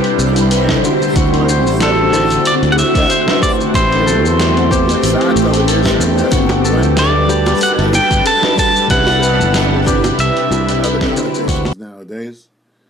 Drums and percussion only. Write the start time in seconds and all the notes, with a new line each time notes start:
0.04 closed hi-hat
0.19 shaker
0.36 closed hi-hat, shaker
0.51 closed hi-hat, shaker
0.69 kick, snare, closed hi-hat
0.84 shaker
1.02 shaker
1.16 kick, closed hi-hat, shaker
1.34 closed hi-hat
1.49 shaker
1.67 shaker
1.80 snare, closed hi-hat, shaker
2.13 shaker
2.31 closed hi-hat, shaker
2.45 closed hi-hat, shaker
2.63 closed hi-hat
2.78 shaker
2.95 kick, closed hi-hat, shaker
3.10 closed hi-hat, shaker
3.28 snare, closed hi-hat
3.42 kick, shaker
3.61 shaker
3.74 kick, closed hi-hat, shaker
3.92 closed hi-hat
4.08 shaker
4.26 shaker
4.39 snare, closed hi-hat, shaker
4.57 closed hi-hat
4.71 kick, shaker
4.89 closed hi-hat, shaker
5.03 closed hi-hat, shaker
5.21 closed hi-hat
5.36 shaker
5.54 closed hi-hat, shaker
5.68 closed hi-hat, shaker
5.85 kick, snare, closed hi-hat
6.01 shaker
6.18 shaker
6.32 kick, closed hi-hat, shaker
6.49 closed hi-hat, high bongo
6.65 shaker
6.83 shaker
6.97 snare, closed hi-hat, shaker
7.30 shaker
7.46 closed hi-hat, high bongo, shaker
7.61 closed hi-hat, shaker
7.79 closed hi-hat
7.93 high bongo, shaker
8.11 kick, closed hi-hat, shaker
8.26 closed hi-hat, shaker
8.43 snare, closed hi-hat
8.58 kick, shaker
8.76 shaker
8.90 kick, closed hi-hat, shaker
9.07 closed hi-hat, high bongo
9.23 shaker
9.41 shaker
9.54 snare, closed hi-hat, shaker
9.87 kick, shaker
10.04 closed hi-hat, high bongo, shaker
10.19 closed hi-hat, shaker
10.37 closed hi-hat
10.52 high bongo, shaker
10.69 closed hi-hat, shaker
10.84 closed hi-hat, shaker
11.01 kick, snare, closed hi-hat
11.17 shaker
11.34 shaker
11.48 kick, closed hi-hat, shaker
11.65 closed hi-hat, high bongo